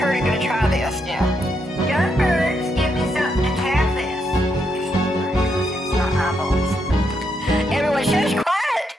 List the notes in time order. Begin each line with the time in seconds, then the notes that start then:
Already playing: D#3 F#3 B3 F#4 A5, impact
0.01 F#2 F#3 D#4 F#4
0.20 F#1 F#2 F#3 F#4 B4 D#5
0.41 F#2 F#3 F#4 B4
0.60 F#1 F#2 D#3 F#3 B3 F#4 B4 G#5, taiko
0.65 D#5
1.19 F#2 F#3 F#4 B4 D#5, taiko
1.39 F#1 F#2 F#3 F#4 B4 F#5
1.67 D#5
1.77 F#1 F#2 F#3 F#4 B4 D#5
1.92 E5
1.97 F#2 F#3 F#4 B4
2.16 F#1 F#2 F#3 F#4 B4 D#5, taiko
2.37 F#2 F#3 F#4 B4
2.58 F#5
2.76 F#2 F#3 F#4 B4 D#5, taiko
2.97 F#1 F#2 F#3 F#4 B4 B5
3.17 F#2 F#3 D#4 F#4
3.35 F#1 F#2 F#3 F#4 B4 D#5, taiko
3.55 F#2 F#3 F#4 B4
3.74 F#1 F#2 C#3 F#3 C#4 F#4 A4 C#5 A5, taiko
4.33 F#2 F#3 F#4 A4 C#5, taiko
4.53 F#1 F#2 F#3 F#4 A4 A5
4.93 F#1 F#2 F#3 F#4 A4 C#5
5.14 F#2 F#3 F#4 A4
5.33 F#1 F#2 F#3 F#4 A4 C#5 D#6, taiko
5.53 F#2 F#3 F#4 A4
5.92 F#2 F#3 F#4 A4 C#5, taiko
6.12 F#1 F#2 F#3 F#4 A4 C#6
6.31 F#2 F#3 C#4 F#4
6.50 F#1 F#2 F#3 F#4 A4 C#5, taiko
6.70 F#2 F#3 F#4 A4
6.89 F#1 F#2 D#3 G#3 B3 D#4 G#4 B4 B5, taiko
7.48 F#2 G#3 D#4 G#4 B4, taiko
7.68 F#1 F#2 G#3 D#4 G#4 A5
7.94 G#5
8.06 F#1 F#2 G#3 D#4 G#4 B4
8.20 A5
8.26 F#2 G#3 D#4 G#4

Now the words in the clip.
Purdy gonna try this. Yeah. Dunbirds, give me something to tap this. Purdy gonna fix my eyeballs. Everyone, shush quiet.